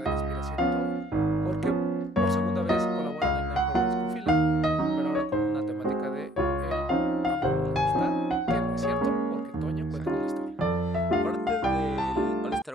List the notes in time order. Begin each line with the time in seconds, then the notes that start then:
0.06 C#2 D#5
0.58 F3 B3 C#4 F5
1.12 G#1 G#2
1.63 F3 B3 C#4
2.16 F#2 A#3 C#5
2.69 F#3 A#3 F4 D#5
3.22 C#2 F5
3.56 F#5
3.74 F#3 A#3 F4 F#5
4.26 D#2 D#3 F5
4.64 D#5
4.78 F#3 C#4 D#4
5.15 C#5
5.32 G#2 C5
5.84 G#3 C4 F#4
6.36 C#2 F4 C#5
6.71 D#5
6.89 F3 C4 C#4 D#4 F5
7.25 F5
7.42 G#1 C3 C5 F#5
7.76 G#5
7.95 F3 C4 C#4 D#4
8.31 F#5
8.48 A#1 A#2 C#5 F5
8.83 G#4 C#5
9.01 G#3 A#3 C#4
9.54 D#2
10.06 G3 C#4 D#4 F4
10.59 F2 A4 D5
10.94 E5
11.10 G3 A3 D4 F4 F5
11.47 F5
11.62 C2 D5 G5
11.98 A5
12.15 G3 A3 D4 F4
12.52 G5